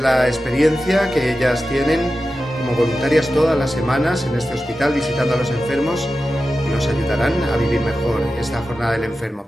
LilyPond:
<<
  \new Staff \with { instrumentName = "Violin section" } { \time 4/4 \key bes \minor \tempo 4 = 52 des''8 ges''8 f''4 ees''4 c''8. f''16 | ees''8. des''8. ees''8 des''4. r8 | }
  \new Staff \with { instrumentName = "Viola section" } { \time 4/4 \key bes \minor bes'4 des''4 c''8 bes'8 a'4 | bes'4 aes'8 bes'2~ bes'8 | }
  \new Staff \with { instrumentName = "Violin section" } { \time 4/4 \key bes \minor << { bes'2 a'2 | bes'2. aes'8 bes'8 | } \\ { f'4 ees'8 des'8 c'2 | bes4 f'2. | } >> }
  \new Staff \with { instrumentName = "Cello section" } { \clef bass \time 4/4 \key bes \minor bes,2 c2 | des1 | }
  \new Staff \with { instrumentName = "Double bass section" } { \clef bass \time 4/4 \key bes \minor bes,,2 c,2 | des,1 | }
>>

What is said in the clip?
la experiencia que ellas tienen, como voluntarias todas las semanas en este hospital visitando a los enfermos y nos ayudarán a vivir mejor esta jornada del enfermo.